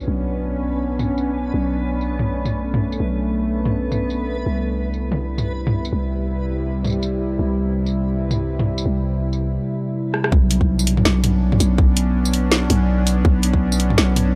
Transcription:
Already playing: synth drone B3 C#4 D4, synth texture B3 B4
0.00 tambourine
0.08 808-style bass B1
0.99 mid tom, tambourine
1.18 tambourine
1.54 808-style bass B1, synth drone A3
2.01 tambourine
2.19 mid tom
2.45 mid tom, tambourine
2.74 mid tom
2.92 tambourine
3.00 808-style bass B1
3.65 mid tom
3.92 mid tom, tambourine
4.10 tambourine
4.46 808-style bass C2, synth drone C3 G3 E4
4.94 tambourine
5.12 mid tom
5.38 mid tom, tambourine
5.67 mid tom
5.85 tambourine
5.93 808-style bass C2
6.85 mid tom, tambourine
6.87 tambourine
6.90 tambourine
6.92 tambourine
7.03 tambourine
7.39 808-style bass C2
7.86 tambourine
8.31 mid tom, tambourine
8.59 mid tom
8.78 tambourine
8.86 808-style bass C2
9.33 tambourine
10.14 cross-stick
10.24 cross-stick
10.32 808-style bass B1, synth drone B3 C#4 D4, kick
10.51 closed hi-hat
10.61 kick
10.79 tambourine
10.87 closed hi-hat
10.97 mid tom
11.05 808-style bass B1, snare
11.24 closed hi-hat, mid tom
11.52 mid tom
11.60 808-style bass B1, closed hi-hat, tambourine
11.78 kick
11.97 closed hi-hat
12.25 tambourine
12.33 closed hi-hat
12.52 snare
12.70 808-style bass B1, closed hi-hat, mid tom
13.07 closed hi-hat, tambourine
13.25 808-style bass B1, kick
13.43 closed hi-hat
13.53 kick
13.72 tambourine
13.80 closed hi-hat
13.90 mid tom
13.98 808-style bass B1, snare
14.16 closed hi-hat, mid tom

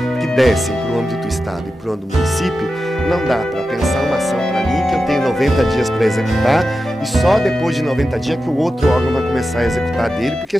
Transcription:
Already playing: harpsichord B2 B3 D#4 F#4, cello B2, trombone D#4, recorder B4
0.16 recorder D#5
0.41 harpsichord E3 B3 E4 G4, cello E3, recorder E5
0.46 trombone G4, frame drum
1.30 frame drum
1.59 frame drum
2.10 harpsichord E3 B3 E4 G4, recorder A4
2.14 cello E3, trombone G4, frame drum
2.69 recorder B4
2.98 frame drum
3.26 frame drum
3.53 recorder E5
3.68 recorder C5
3.78 harpsichord F#3 A3 C4 F#4, trombone C4, recorder D5, frame drum
3.82 cello F#3
4.37 recorder E5
4.52 recorder G5
4.64 trombone C4, recorder F#5, frame drum
4.93 frame drum
5.07 recorder D5
5.20 recorder C5
5.34 recorder B4
5.43 harpsichord A3 C4 E4, recorder A4
5.47 harpsichord A2, cello A2, trombone C4, frame drum
6.02 recorder B4
6.26 harpsichord A3 C4 E4
6.30 trombone C4, recorder C5, frame drum
6.58 frame drum
6.86 recorder D5
7.00 recorder E5
7.11 cello B2, harpsichord B2 B3 B4, trombone B3, recorder D#5, frame drum
7.98 trombone B3, frame drum
8.26 trombone C4, frame drum
8.54 trombone B3
8.80 cello E2, harpsichord E2 B3 B4, trombone B3, recorder A4, frame drum
9.38 recorder B4
9.66 frame drum
9.93 recorder C5, frame drum
10.08 recorder D5
10.22 recorder E5

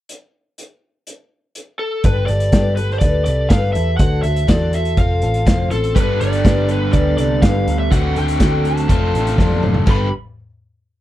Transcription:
0.09 closed hi-hat
0.58 closed hi-hat
1.07 closed hi-hat
1.55 closed hi-hat
1.79 lead electric guitar A4
2.04 picked electric bass G1, twelve-string acoustic guitar G3 D4 G4 A4 B4, lead electric guitar B4, kick, closed hi-hat
2.26 picked electric bass G1, twelve-string acoustic guitar A4 B4, lead electric guitar D5, closed hi-hat
2.32 twelve-string acoustic guitar G4
2.40 closed hi-hat
2.52 picked electric bass G1, twelve-string acoustic guitar G3 D4 G4 A4 B4, kick, snare, closed hi-hat
2.76 twelve-string acoustic guitar G4 A4 B4, lead electric guitar B4, closed hi-hat
2.90 lead electric guitar C5, snare
2.99 picked electric bass D2, twelve-string acoustic guitar D4 G4 B4, lead electric guitar D5, kick, closed hi-hat
3.03 twelve-string acoustic guitar A4
3.25 picked electric bass C2, twelve-string acoustic guitar G4 A4 B4, lead electric guitar D5, closed hi-hat
3.49 picked electric bass G1, twelve-string acoustic guitar G3 D4 G4 A4 B4, lead electric guitar F5, kick, snare, closed hi-hat
3.73 picked electric bass E2, twelve-string acoustic guitar A4 B4, lead electric guitar E5, closed hi-hat
3.77 twelve-string acoustic guitar G4
3.97 picked electric bass D2, twelve-string acoustic guitar D3 D4 F#4 C5, lead electric guitar F#5, kick, closed hi-hat
4.01 twelve-string acoustic guitar A4
4.23 picked electric bass D2, twelve-string acoustic guitar A4 C5, lead electric guitar E5, closed hi-hat
4.27 twelve-string acoustic guitar F#4
4.36 closed hi-hat
4.47 picked electric bass E2, twelve-string acoustic guitar D3 D4 F#4 A4 C5, lead electric guitar D5, kick, snare, closed hi-hat
4.71 twelve-string acoustic guitar F#4 A4 C5, lead electric guitar E5, closed hi-hat
4.85 closed hi-hat
4.97 picked electric bass F1, twelve-string acoustic guitar C4 F4 A4 C5, lead electric guitar F5, kick, closed hi-hat
5.22 picked electric bass A1, twelve-string acoustic guitar C4 F4 A4 C5, closed hi-hat
5.34 closed hi-hat
5.45 picked electric bass F1, twelve-string acoustic guitar D3 F3 C4 F4 A4 C5, kick, snare, closed hi-hat
5.70 picked electric bass A1, twelve-string acoustic guitar C4 F4 A4 C5, lead electric guitar A4, closed hi-hat
5.84 closed hi-hat
5.95 picked electric bass G1, overdriven electric guitar G2 D3 G3 B3 D4, twelve-string acoustic guitar G3 D4 G4 A4 B4, lead electric guitar B4, kick, closed hi-hat
5.99 overdriven electric guitar G4
6.20 picked electric bass G1, twelve-string acoustic guitar G4 A4 B4, lead electric guitar D5, closed hi-hat
6.33 closed hi-hat
6.44 picked electric bass G1, twelve-string acoustic guitar G3 D4 G4 A4 B4, kick, snare, closed hi-hat
6.68 twelve-string acoustic guitar G4 A4 B4, lead electric guitar B4, closed hi-hat
6.91 picked electric bass D2, twelve-string acoustic guitar D4 G4 A4 B4, lead electric guitar D5, kick, closed hi-hat
7.17 picked electric bass C2, twelve-string acoustic guitar G4 A4 B4, lead electric guitar D5, closed hi-hat
7.42 picked electric bass G1, twelve-string acoustic guitar G3 D4 G4 A4 B4, lead electric guitar F5, kick, snare, closed hi-hat
7.67 picked electric bass D2, twelve-string acoustic guitar G4 A4 B4, closed hi-hat
7.79 lead electric guitar E5
7.91 picked electric bass D2, overdriven electric guitar D3 A3 C4 F#4, twelve-string acoustic guitar D3 D4 F#4 A4 C5, lead electric guitar F#5, kick, closed hi-hat
8.16 picked electric bass D2, twelve-string acoustic guitar F#4 A4 C5, lead electric guitar G5, closed hi-hat
8.28 closed hi-hat
8.40 picked electric bass D2, twelve-string acoustic guitar D3 D4 F#4 A4 C5, kick, snare, closed hi-hat
8.64 twelve-string acoustic guitar F#4 A4 C5, lead electric guitar A5, closed hi-hat
8.77 closed hi-hat
8.88 picked electric bass F1, overdriven electric guitar F2 C3 F3 A3 C4 F4, twelve-string acoustic guitar C4 D4 A4 C5, kick, closed hi-hat
9.14 picked electric bass A1, twelve-string acoustic guitar C4 D4 A4 C5, closed hi-hat
9.27 closed hi-hat
9.38 picked electric bass F1, twelve-string acoustic guitar D3 F3 C4 D4 A4 C5, kick, snare
9.50 high tom
9.63 picked electric bass F#1, twelve-string acoustic guitar C4 D4 A4 C5, mid tom
9.74 floor tom
9.86 picked electric bass G1, overdriven electric guitar G2 D3 G3 B3 D4 G4, twelve-string acoustic guitar G3 D4 G4 A4 B4, kick, crash
9.91 lead electric guitar B5

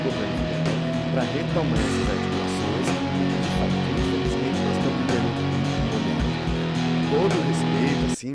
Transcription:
Already playing: distorted electric guitar E3, clean electric guitar B3, ambient pad E4 B4 G#5 D#6, overdriven electric guitar G#4, soft synth lead D#5
0.09 picked electric bass E1, distorted electric guitar E2 B2 E3, overdriven electric guitar E3 B3 E4 G#4, clean electric guitar E3, crash
0.36 distorted electric guitar E2 B2 E3, overdriven electric guitar E3 B3 E4 G#4, soft synth lead D#5, kick, crash
0.50 distorted electric guitar B2 E3, overdriven electric guitar B3 E4 G#4, snare
0.64 picked electric bass E1, clean electric guitar B3, soft synth lead E5, snare, crash
0.78 distorted electric guitar B2 E3, overdriven electric guitar B3 E4 G#4
0.92 picked electric bass E1, distorted electric guitar E2 B2 E3, overdriven electric guitar E3 B3 E4 G#4, crash
1.05 distorted electric guitar E3, overdriven electric guitar B3 E4 G#4
1.10 distorted electric guitar B2
1.20 picked electric bass E1, distorted electric guitar E2 B2 E3, overdriven electric guitar E3 B3 E4 G#4, clean electric guitar E3, crash
1.35 distorted electric guitar B2 E3
1.47 picked electric bass C#2, overdriven electric guitar E3 B3 E4 G#4, clean electric guitar D#4, crash
1.61 distorted electric guitar B2 E3, overdriven electric guitar B3 E4 G#4
1.75 picked electric bass F#1, distorted electric guitar F#2 C#3 F#3, overdriven electric guitar F#3 A#3 C#4 F#4, clean electric guitar A#3, ambient pad A#4 C#5 F#5 C#6, kick, crash
1.80 soft synth lead F#4
2.04 picked electric bass F#1, distorted electric guitar C#3 F#3, clean electric guitar A#3, kick, crash
2.31 picked electric bass F#1, distorted electric guitar F#2 C#3 F#3, clean electric guitar C#4, crash
2.59 picked electric bass F#1, distorted electric guitar C#3 F#3, soft synth lead D#4, clean electric guitar F#4, crash
2.87 picked electric bass F#1, clean electric guitar C#4, soft synth lead C#4, snare, crash
3.14 picked electric bass F#1, soft synth lead C#4, clean electric guitar F#4, crash
3.28 snare
3.42 picked electric bass F#1, distorted electric guitar F#2 C#3 F#3, clean electric guitar A#3, soft synth lead A#3, crash
3.56 kick
3.69 picked electric bass F#1, distorted electric guitar C#3 F#3, clean electric guitar A#3, crash
3.97 picked electric bass F#1, distorted electric guitar F#2 C#3 F#3, clean electric guitar A#3, soft synth lead F#4, ambient pad D#6, kick, crash
4.25 picked electric bass F#1, distorted electric guitar C#3 F#3, clean electric guitar A#3, kick, crash
4.52 picked electric bass F#1, distorted electric guitar F#2 C#3 F#3, clean electric guitar C#4, soft synth lead E4, crash
4.80 picked electric bass E2, distorted electric guitar C#3 F#3, soft synth lead D#4, clean electric guitar F#4, crash
5.09 picked electric bass F#1, clean electric guitar C#4, soft synth lead C#4, snare, crash
5.36 picked electric bass F#1, clean electric guitar F#4, crash
5.51 snare
5.63 picked electric bass F#1, distorted electric guitar F#2 C#3 F#3, clean electric guitar A#3, soft synth lead C#4, crash
5.78 kick
5.91 picked electric bass D#2, distorted electric guitar C#3 F#3, clean electric guitar A#3, crash
6.18 picked electric bass E1, distorted electric guitar E2 B2 E3, overdriven electric guitar E3 B3 E4 G#4, clean electric guitar E3, soft synth lead G#4, ambient pad B4 G#5, kick, crash
6.47 picked electric bass E1, distorted electric guitar B2 E3, clean electric guitar B3, kick, crash
6.74 picked electric bass E1, distorted electric guitar E2 B2 E3, crash
7.02 picked electric bass E1, distorted electric guitar B2 E3, soft synth lead E4, clean electric guitar G#4, crash
7.30 picked electric bass E1, soft synth lead D#4, snare, crash
7.58 picked electric bass E1, soft synth lead D#4, clean electric guitar G#4, crash
7.73 snare
7.86 picked electric bass E1, distorted electric guitar E2 B2 E3, clean electric guitar B3, soft synth lead B3, crash
8.01 kick

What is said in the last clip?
governo federal para retomar essas articulações, porque de fato, infelizmente, nós estamos vivendo um, um momento, com todo o respeito, assim,